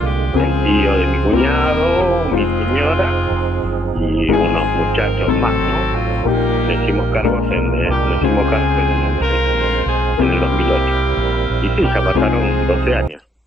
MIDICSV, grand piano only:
0, 0, Header, 1, 2, 480
1, 0, Start_track
1, 0, Tempo, 655738
1, 253, Time_signature, 6, 3, 24, 8
1, 9572, End_track
2, 0, Start_track
2, 0, Title_t, "Grand piano"
2, 0, Program_c, 0, 0
2, 0, Control_c, 0, 64, 127
2, 0, Note_on_c, 0, 46, 55
2, 0, Note_on_c, 0, 56, 52
2, 0, Note_on_c, 0, 58, 51
2, 0, Note_on_c, 0, 62, 51
2, 0, Note_on_c, 0, 65, 51
2, 0, Note_on_c, 0, 70, 62
2, 220, Note_off_c, 0, 56, 0
2, 224, Note_off_c, 0, 58, 0
2, 228, Note_off_c, 0, 65, 0
2, 231, Note_off_c, 0, 70, 0
2, 251, Note_off_c, 0, 62, 0
2, 256, Note_on_c, 0, 56, 54
2, 259, Note_on_c, 0, 60, 54
2, 261, Note_on_c, 0, 49, 57
2, 262, Control_c, 0, 64, 0
2, 263, Note_off_c, 0, 46, 0
2, 264, Note_on_c, 0, 65, 51
2, 267, Note_on_c, 0, 70, 51
2, 308, Note_off_c, 0, 70, 0
2, 312, Note_on_c, 0, 72, 61
2, 374, Control_c, 0, 64, 127
2, 950, Note_off_c, 0, 49, 0
2, 956, Note_off_c, 0, 60, 0
2, 966, Note_off_c, 0, 72, 0
2, 967, Note_on_c, 0, 48, 53
2, 967, Note_on_c, 0, 58, 53
2, 967, Note_on_c, 0, 60, 49
2, 970, Note_on_c, 0, 64, 49
2, 971, Note_on_c, 0, 67, 50
2, 977, Note_off_c, 0, 56, 0
2, 977, Note_on_c, 0, 72, 60
2, 981, Note_off_c, 0, 65, 0
2, 986, Control_c, 0, 64, 0
2, 1102, Control_c, 0, 64, 127
2, 1664, Note_off_c, 0, 48, 0
2, 1682, Note_off_c, 0, 60, 0
2, 1687, Note_on_c, 0, 55, 47
2, 1692, Note_on_c, 0, 63, 53
2, 1693, Note_off_c, 0, 58, 0
2, 1693, Note_off_c, 0, 72, 0
2, 1693, Note_on_c, 0, 60, 52
2, 1695, Note_off_c, 0, 64, 0
2, 1695, Note_off_c, 0, 67, 0
2, 1699, Note_on_c, 0, 65, 54
2, 1704, Note_on_c, 0, 72, 59
2, 1708, Control_c, 0, 64, 0
2, 1735, Note_on_c, 0, 56, 55
2, 1740, Note_off_c, 0, 55, 0
2, 1852, Control_c, 0, 64, 127
2, 3108, Note_off_c, 0, 63, 0
2, 3109, Note_off_c, 0, 60, 0
2, 3112, Note_off_c, 0, 65, 0
2, 3114, Note_off_c, 0, 72, 0
2, 3124, Note_off_c, 0, 56, 0
2, 3135, Note_on_c, 0, 56, 59
2, 3139, Note_on_c, 0, 60, 54
2, 3140, Note_on_c, 0, 44, 57
2, 3140, Note_on_c, 0, 63, 54
2, 3140, Note_on_c, 0, 65, 50
2, 3140, Note_on_c, 0, 70, 54
2, 3150, Control_c, 0, 64, 0
2, 3188, Note_off_c, 0, 70, 0
2, 3195, Note_on_c, 0, 72, 64
2, 3262, Control_c, 0, 64, 127
2, 3831, Note_off_c, 0, 44, 0
2, 3850, Note_off_c, 0, 60, 0
2, 3854, Note_off_c, 0, 63, 0
2, 3856, Note_off_c, 0, 72, 0
2, 3857, Note_on_c, 0, 57, 59
2, 3858, Note_off_c, 0, 56, 0
2, 3860, Note_off_c, 0, 65, 0
2, 3861, Note_on_c, 0, 60, 52
2, 3863, Note_on_c, 0, 48, 54
2, 3865, Note_on_c, 0, 63, 55
2, 3866, Note_on_c, 0, 54, 57
2, 3867, Note_on_c, 0, 72, 62
2, 3869, Control_c, 0, 64, 0
2, 4001, Control_c, 0, 64, 127
2, 4552, Note_off_c, 0, 48, 0
2, 4567, Note_off_c, 0, 63, 0
2, 4574, Note_on_c, 0, 58, 57
2, 4578, Note_on_c, 0, 63, 52
2, 4579, Note_off_c, 0, 57, 0
2, 4581, Note_off_c, 0, 60, 0
2, 4583, Note_off_c, 0, 54, 0
2, 4583, Note_on_c, 0, 46, 55
2, 4584, Note_off_c, 0, 72, 0
2, 4587, Note_on_c, 0, 67, 63
2, 4590, Control_c, 0, 64, 0
2, 4732, Control_c, 0, 64, 127
2, 5271, Note_off_c, 0, 46, 0
2, 5293, Note_off_c, 0, 58, 0
2, 5299, Note_off_c, 0, 63, 0
2, 5302, Note_on_c, 0, 56, 65
2, 5303, Note_off_c, 0, 67, 0
2, 5304, Note_on_c, 0, 46, 65
2, 5304, Note_on_c, 0, 58, 62
2, 5305, Note_on_c, 0, 62, 61
2, 5307, Note_on_c, 0, 70, 74
2, 5309, Control_c, 0, 64, 0
2, 5310, Note_on_c, 0, 65, 57
2, 5417, Control_c, 0, 64, 127
2, 5991, Note_off_c, 0, 46, 0
2, 6002, Note_off_c, 0, 56, 0
2, 6013, Note_on_c, 0, 56, 60
2, 6016, Note_off_c, 0, 65, 0
2, 6016, Note_on_c, 0, 60, 52
2, 6020, Note_off_c, 0, 58, 0
2, 6021, Note_off_c, 0, 62, 0
2, 6022, Note_off_c, 0, 70, 0
2, 6024, Note_on_c, 0, 49, 56
2, 6027, Note_on_c, 0, 65, 54
2, 6029, Control_c, 0, 64, 0
2, 6034, Note_on_c, 0, 72, 62
2, 6164, Control_c, 0, 64, 127
2, 6711, Note_off_c, 0, 49, 0
2, 7424, Note_off_c, 0, 56, 0
2, 7426, Note_off_c, 0, 60, 0
2, 7431, Note_off_c, 0, 65, 0
2, 7435, Note_off_c, 0, 72, 0
2, 7448, Note_on_c, 0, 58, 59
2, 7453, Note_on_c, 0, 60, 53
2, 7454, Note_on_c, 0, 48, 58
2, 7457, Note_on_c, 0, 64, 50
2, 7465, Control_c, 0, 64, 0
2, 7465, Note_on_c, 0, 67, 54
2, 7467, Note_on_c, 0, 72, 68
2, 7603, Control_c, 0, 64, 127
2, 8144, Note_off_c, 0, 48, 0
2, 8860, Note_off_c, 0, 58, 0
2, 8863, Note_off_c, 0, 60, 0
2, 8865, Note_off_c, 0, 64, 0
2, 8869, Note_off_c, 0, 67, 0
2, 8870, Note_off_c, 0, 72, 0
2, 8897, Note_on_c, 0, 60, 57
2, 8899, Note_on_c, 0, 56, 61
2, 8899, Note_on_c, 0, 63, 56
2, 8903, Control_c, 0, 64, 0
2, 8903, Note_on_c, 0, 48, 59
2, 8904, Note_on_c, 0, 65, 58
2, 8911, Note_on_c, 0, 72, 66
2, 9046, Control_c, 0, 64, 127
2, 9572, Note_off_c, 0, 48, 0
2, 9572, Note_off_c, 0, 56, 0
2, 9572, Note_off_c, 0, 60, 0
2, 9572, Note_off_c, 0, 63, 0
2, 9572, Note_off_c, 0, 65, 0
2, 9572, Note_off_c, 0, 72, 0
2, 9572, End_track
0, 0, End_of_file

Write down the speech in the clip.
el tío de mi cuñado, mi señora y unos muchachos más, ¿no? Nos hicimos cargos en, eh, nos hicimos cargos en, en, el 2008. Y sí, ya pasaron 12 años,